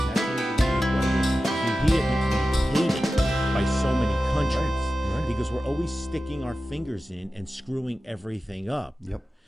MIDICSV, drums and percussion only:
0, 0, Header, 1, 2, 480
1, 0, Start_track
1, 0, Key_signature, 0, "major"
1, 0, Tempo, 431965
1, 652, Time_signature, 3, 2, 24, 8
1, 10149, End_track
2, 0, Start_track
2, 0, Title_t, "Drums"
2, 174, Note_on_c, 9, 38, 83
2, 174, Note_on_c, 9, 51, 65
2, 285, Note_off_c, 9, 38, 0
2, 285, Note_off_c, 9, 51, 0
2, 414, Note_on_c, 9, 51, 64
2, 525, Note_off_c, 9, 51, 0
2, 644, Note_on_c, 9, 54, 104
2, 651, Note_on_c, 9, 36, 121
2, 654, Note_on_c, 9, 51, 63
2, 755, Note_off_c, 9, 54, 0
2, 763, Note_off_c, 9, 36, 0
2, 765, Note_off_c, 9, 51, 0
2, 1132, Note_on_c, 9, 51, 63
2, 1243, Note_off_c, 9, 51, 0
2, 1369, Note_on_c, 9, 54, 102
2, 1480, Note_off_c, 9, 54, 0
2, 1606, Note_on_c, 9, 38, 85
2, 1606, Note_on_c, 9, 51, 69
2, 1717, Note_off_c, 9, 38, 0
2, 1717, Note_off_c, 9, 51, 0
2, 1734, Note_on_c, 9, 54, 30
2, 1846, Note_off_c, 9, 54, 0
2, 2083, Note_on_c, 9, 51, 62
2, 2086, Note_on_c, 9, 54, 109
2, 2088, Note_on_c, 9, 36, 107
2, 2194, Note_off_c, 9, 51, 0
2, 2197, Note_off_c, 9, 54, 0
2, 2199, Note_off_c, 9, 36, 0
2, 2457, Note_on_c, 9, 54, 33
2, 2568, Note_off_c, 9, 54, 0
2, 2568, Note_on_c, 9, 51, 66
2, 2679, Note_off_c, 9, 51, 0
2, 2816, Note_on_c, 9, 54, 105
2, 2927, Note_off_c, 9, 54, 0
2, 3053, Note_on_c, 9, 38, 62
2, 3164, Note_off_c, 9, 38, 0
2, 3212, Note_on_c, 9, 38, 79
2, 3323, Note_off_c, 9, 38, 0
2, 3371, Note_on_c, 9, 38, 102
2, 3482, Note_off_c, 9, 38, 0
2, 3531, Note_on_c, 9, 36, 112
2, 3532, Note_on_c, 9, 54, 98
2, 3538, Note_on_c, 9, 49, 100
2, 3642, Note_off_c, 9, 36, 0
2, 3643, Note_off_c, 9, 54, 0
2, 3649, Note_off_c, 9, 49, 0
2, 10149, End_track
0, 0, End_of_file